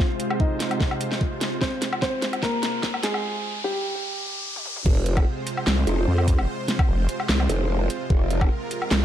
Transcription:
Already playing: C3 G#3 F4 C5 F5, riser
0.20 closed hi-hat
0.30 low woodblock
0.40 D#4 D#5, kick
0.60 snare, closed hi-hat
0.71 closed hi-hat, low woodblock
0.80 kick, snare
0.91 low woodblock
1.01 closed hi-hat
1.11 snare
1.21 kick
1.41 snare, closed hi-hat
1.61 C4 C5, kick, snare
1.82 snare, closed hi-hat
1.93 low woodblock
2.02 C4 C5, kick, snare
2.22 snare, closed hi-hat
2.33 closed hi-hat, low woodblock
2.43 A#3 A#4, kick, snare
2.63 snare, closed hi-hat
2.83 kick, snare
2.94 low woodblock
3.03 G#3 G#4, snare, closed hi-hat
3.14 low woodblock
3.64 G3 G4
4.56 high tom
4.66 mid tom
4.76 mid tom
4.86 F1 C3 G#3 F4 C5, kick, crash
5.06 closed hi-hat
5.17 kick, low woodblock
5.47 closed hi-hat
5.57 low woodblock
5.67 C2, snare, clap
5.87 F1, closed hi-hat
6.07 F2
6.18 low woodblock
6.28 kick, closed hi-hat
6.39 low woodblock
6.68 snare, closed hi-hat
6.79 kick, low woodblock
6.88 F1
7.09 closed hi-hat
7.20 low woodblock
7.29 C2, snare, clap
7.40 low woodblock
7.49 F1, closed hi-hat
7.90 closed hi-hat
8.10 F1 A#4, kick
8.30 closed hi-hat
8.41 kick, low woodblock
8.71 closed hi-hat
8.82 low woodblock
8.91 C2, snare, clap

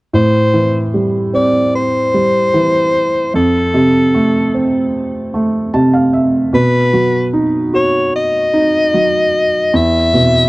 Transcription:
0.13 A2 C5
0.54 E3
0.94 G3
1.33 C4 D5
1.75 C5
2.14 G3
2.54 E3
3.34 F2 A4
3.74 C3
4.14 A3
4.54 C4
5.34 A3
5.74 C3 A5
5.93 F5
6.13 E5
6.53 B2 B4
6.93 F#3
7.33 D#4
7.73 F#4 C#5
8.16 D#5
8.53 D#4
8.94 F#3
9.73 E2 E5
10.13 B2

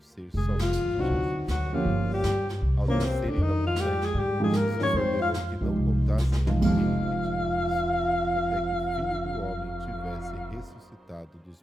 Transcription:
0.34 F1 G#3 G#4, brush sweep
0.58 F3 F4, snare, ride
0.72 hi-hat pedal
0.84 G#1
0.96 C2 F#3 C4 D4 D#4 F#4
1.00 F#4
1.09 D2, brush sweep
1.48 D2 F#3 F#4, snare, hi-hat pedal
1.73 F3 A#3 C#4 F4 G4
1.85 G1, brush sweep
2.09 G3
2.14 G4
2.23 G2, snare, hi-hat pedal
2.49 snare
2.61 C2, brush sweep
2.87 A#2 E3 A#3 C4 C#4 A#4
3.00 C3, snare, hi-hat pedal
3.05 C4
3.25 D3, muted upright bass stroke
3.29 D4
3.37 F2 D#3, brush sweep
3.42 D#4
3.64 F3 F4
3.76 G3, snare, hi-hat pedal
3.81 G4
4.01 G#3 G#4, snare
4.14 G#2 G3, brush sweep
4.19 G4
4.40 F3 G#3 D#4 G4
4.44 G#4
4.52 A#3 A#4, snare, hi-hat pedal
4.79 F3 G#3 C#4 D#4 G4 C#5, snare
4.93 F2 C4 C5, brush sweep
5.20 F4 F5
5.34 snare, hi-hat pedal
5.61 F#2 F3 G#3 D#4 G4, kick
5.75 C2, brush sweep
6.18 snare, hi-hat pedal
6.32 snare
6.47 F3 G#3 D#4 F4, mid tom
6.60 F1 F2 F3 G#3 D#4, kick, crash
6.65 G4 F5
6.92 cymbal swell

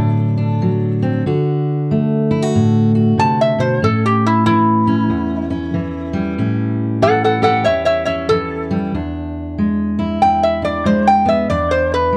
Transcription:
Already playing: A2 D3 F#3 C4 D4 A4
0.37 D4
0.62 F#3
1.02 C4
1.26 D3 F#4
1.91 A3
2.31 E4
2.42 F#4
2.55 A2
2.95 F#4
3.18 C3 A5
3.41 E5
3.58 B2 C5
3.82 A2 C#4 A4
4.06 G4
4.26 E4
4.46 E3 E4
4.87 C#4
5.10 E2
5.50 C#4
5.74 E3
6.13 G3
6.38 A2 C#4
7.02 E3 A4 F#5
7.24 A4 F#5
7.42 G4 A4 F#5
7.64 E2 C#5 E5
7.85 C#5 E5
8.05 C#4 C#5 E5
8.29 E3 A4
8.71 G3
8.95 E2 D4
9.58 G#3
9.99 E4
10.22 E2 G5
10.43 E5
10.62 D4 D5
10.85 G#3 C5
11.07 G5
11.26 B3 E5
11.49 E2 D4 D5
11.71 C5
11.94 B4
12.13 G#3

